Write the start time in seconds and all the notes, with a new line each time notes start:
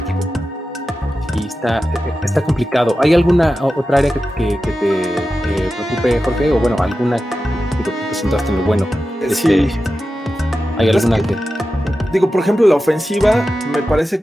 Already playing: C#4 G#4 B4 F#5 A#5
0.08 F#2
0.22 closed hi-hat
0.35 D#2 D#4 D#5 G5 A#5, kick, closed hi-hat, high woodblock
0.75 closed hi-hat, high woodblock
0.89 kick, snare, closed hi-hat
1.02 C#2
1.15 A#1
1.29 D#2, kick, closed hi-hat, high woodblock
1.33 kick, closed hi-hat
1.38 kick, closed hi-hat
1.42 closed hi-hat
1.69 kick
1.82 D#2, closed hi-hat
1.96 snare, closed hi-hat
2.22 G2, high woodblock
2.36 closed hi-hat
2.49 F#1 F#4 C#5 F5, kick, closed hi-hat
2.76 high woodblock
2.89 closed hi-hat
3.03 kick, snare, closed hi-hat
3.16 C#2
3.29 C#2, kick, high woodblock
3.43 F#1, kick
3.56 closed hi-hat
3.70 high woodblock
3.97 F#1, closed hi-hat
3.99 closed hi-hat
4.01 closed hi-hat
4.03 closed hi-hat
4.06 closed hi-hat
4.08 snare, closed hi-hat
4.10 closed hi-hat
4.23 high woodblock
4.37 A#1
4.50 closed hi-hat
4.64 G#1 G#3 D#4 G#4 B4 G#5, kick, closed hi-hat
4.90 high woodblock
5.04 closed hi-hat
5.17 kick, snare, closed hi-hat
5.31 F#1
5.44 D#2, high woodblock
5.57 G#1, kick, closed hi-hat
5.71 F4, closed hi-hat
5.97 kick, high woodblock
6.11 G#1 D#4, closed hi-hat
6.24 snare, closed hi-hat
6.38 high woodblock
6.51 B1 C#4
6.65 closed hi-hat
6.78 C#2 B3 C#4 B4, kick, closed hi-hat
6.91 high woodblock
7.18 closed hi-hat
7.32 snare, closed hi-hat
7.45 B1, high woodblock
7.58 G#1
7.72 C#2, kick, closed hi-hat
7.85 D#4, closed hi-hat, high woodblock
8.25 C#2 C#4
8.39 snare, closed hi-hat, high woodblock
8.65 F#2 B3
8.79 closed hi-hat
8.92 D#2 A#3 D#4 D#5 G5 A#5, kick, closed hi-hat, high woodblock
9.32 high woodblock
9.46 kick, snare, closed hi-hat
9.59 C#2
9.72 A#1
9.86 D#2, kick, closed hi-hat, high woodblock
9.99 C#4, closed hi-hat
10.26 kick
10.39 D#2, closed hi-hat, high woodblock
10.53 B3, snare, closed hi-hat
10.80 G2 A#3, high woodblock
10.83 high woodblock
10.86 high woodblock
10.90 closed hi-hat, high woodblock
10.93 high woodblock
10.96 high woodblock
11.00 high woodblock
11.03 F#1 F#4 C#5 F5 A#5, kick, closed hi-hat, high woodblock
11.11 kick
11.15 kick
11.20 kick
11.24 kick
11.29 kick
11.33 high woodblock
11.38 high woodblock
11.42 high woodblock
11.46 closed hi-hat, high woodblock
11.51 high woodblock
11.55 high woodblock
11.60 kick, snare, closed hi-hat
11.73 C#2
11.87 C#2, kick, high woodblock
11.93 high woodblock
12.00 F#1, kick, high woodblock
12.07 high woodblock
13.00 closed hi-hat
13.07 closed hi-hat
13.14 closed hi-hat
13.21 G#1 G#3 B3 G#4 B4 F#5, kick, closed hi-hat
13.23 closed hi-hat
13.32 closed hi-hat, mid tom
13.47 kick, high woodblock
13.61 closed hi-hat
13.74 snare, closed hi-hat
13.88 F#1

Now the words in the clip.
equipo. Sí, está, está complicado. ¿Hay alguna otra área que, te eh, preocupe, Jorge? O bueno, alguna digo, tú te centraste en lo bueno. Eh, sí. Este, ¿Hay alguna que, Digo, por ejemplo, la ofensiva, me parece